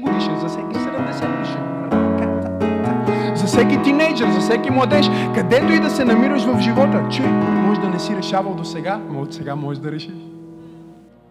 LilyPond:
\new Staff \with { instrumentName = "Nylon-string guitar" } { \time 4/4 \key e \major \tempo 4 = 130 << { <gis dis' fis'>4. <e b dis'>4 <e b dis'>4. | <e a cis'>4 r8 <a dis' gis'>4 <a dis' gis'>4 <gis dis' fis'>8~ | <gis dis' fis'>4 <gis dis' fis'>4 r8 <gis dis' fis'>4. | <gis dis' fis'>4 <gis dis' fis'>4. <gis dis' fis'>4 <gis dis' fis'>8~ |
<gis dis' fis'>4 r2. | r1 | } \\ { e2 cis2 | fis,2 b,2 | e2 b,2 | e2 b,2 |
<e gis dis' fis'>1~ | <e gis dis' fis'>1 | } >> }